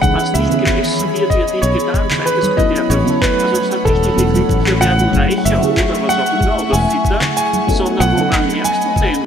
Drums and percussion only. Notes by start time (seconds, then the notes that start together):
0.03 kick, cabasa
0.20 cabasa
0.35 cabasa
0.51 low conga, cabasa
0.66 kick, clap, cabasa
0.84 cabasa
0.99 high conga, cabasa
1.16 cabasa
1.30 kick, cabasa
1.48 cabasa
1.63 cabasa
1.80 cabasa
1.94 kick, cabasa
2.10 clap, low conga, cabasa
2.27 cabasa
2.43 high conga, cabasa
2.58 kick, cabasa
2.76 cabasa
2.91 cabasa
3.07 low conga, cabasa
3.22 kick, clap, cabasa
3.39 cabasa
3.53 high conga, cabasa
3.72 cabasa
3.86 kick, low conga, cabasa
4.03 cabasa
4.18 cabasa
4.34 high conga, cabasa
4.49 kick, cabasa
4.66 clap, cabasa
4.82 low conga, cabasa
4.98 high conga, cabasa
5.13 kick, cabasa
5.31 cabasa
5.46 cabasa
5.62 low conga, cabasa
5.77 kick, clap, cabasa
5.95 cabasa
6.09 high conga, cabasa
6.26 cabasa
6.41 kick, cabasa
6.59 cabasa
6.74 cabasa
6.90 cabasa
7.05 kick, cabasa
7.21 clap, low conga, cabasa
7.37 cabasa
7.53 high conga, cabasa
7.68 kick, cabasa
7.86 cabasa
8.01 cabasa
8.17 low conga, cabasa
8.32 kick, clap, cabasa
8.50 cabasa
8.65 high conga, cabasa
8.82 cabasa
8.96 kick, low conga, cabasa
9.14 cabasa